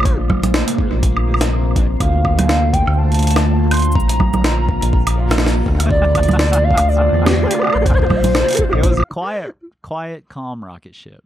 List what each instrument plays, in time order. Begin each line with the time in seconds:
Already playing: analog synth bass A#1, ambient pad F4 C5
0.00 high woodblock
0.03 ambient pad C3 A#3, kick, closed hi-hat, high woodblock
0.30 kick, low conga, high woodblock
0.43 closed hi-hat, low conga, high woodblock
0.54 snare
0.68 closed hi-hat
0.78 kick
0.92 analog synth bass A#1
1.03 kick, closed hi-hat
1.17 high woodblock
1.34 high woodblock
1.41 snare, closed hi-hat
1.76 analog synth bass A#1, kick, closed hi-hat
2.00 analog synth bass D2, ambient pad D3 A3, soft synth lead F5, kick, closed hi-hat, high woodblock
2.25 kick, high woodblock
2.39 closed hi-hat, low conga, high woodblock
2.49 snare
2.73 soft synth lead G5, kick, closed hi-hat
2.87 analog synth bass D2, high woodblock
2.98 soft synth lead A5
3.12 closed hi-hat
3.14 closed hi-hat
3.19 closed hi-hat
3.23 closed hi-hat
3.27 closed hi-hat
3.31 closed hi-hat
3.36 snare, high woodblock
3.71 soft synth lead C6, closed hi-hat, high woodblock
3.74 closed hi-hat
3.77 closed hi-hat
3.79 closed hi-hat
3.82 closed hi-hat, shaker
3.92 analog synth bass A#1, ambient pad C3 A#3 F4, soft synth lead A#5, kick, shaker
4.00 shaker
4.09 closed hi-hat
4.20 kick, low conga, high woodblock
4.34 low conga, high woodblock, shaker
4.44 snare, closed hi-hat
4.69 kick
4.82 analog synth bass A#1, closed hi-hat
4.93 kick
5.07 closed hi-hat, high woodblock
5.31 snare, high woodblock, shaker
5.38 snare
5.46 snare
5.66 analog synth bass D2, kick
5.80 closed hi-hat, high woodblock
5.90 ambient pad D3 A3 F4 C5, soft synth lead D5, kick
6.15 kick, closed hi-hat, high woodblock
6.23 closed hi-hat
6.29 closed hi-hat, low conga, high woodblock, shaker
6.39 snare
6.53 closed hi-hat
6.64 soft synth lead F5
6.71 kick
6.77 analog synth bass D2, closed hi-hat, high woodblock
6.88 soft synth lead D5
7.13 analog synth bass E2
7.26 snare, high woodblock
7.51 closed hi-hat
7.62 high woodblock
7.64 high woodblock
7.67 high woodblock
7.70 high woodblock
7.73 analog synth bass A#1, high woodblock
7.86 ambient pad C3 A#3 C5, soft synth lead C5, kick, closed hi-hat
7.90 kick
7.94 kick
7.99 kick
8.02 kick
8.07 kick
8.10 kick, low conga, high woodblock
8.24 closed hi-hat, low conga, shaker
8.35 snare, high woodblock
8.48 closed hi-hat
8.51 closed hi-hat
8.53 closed hi-hat
8.55 closed hi-hat
8.57 kick, closed hi-hat
8.73 analog synth bass A#1, high woodblock
8.83 kick, closed hi-hat
8.97 high woodblock
9.00 high woodblock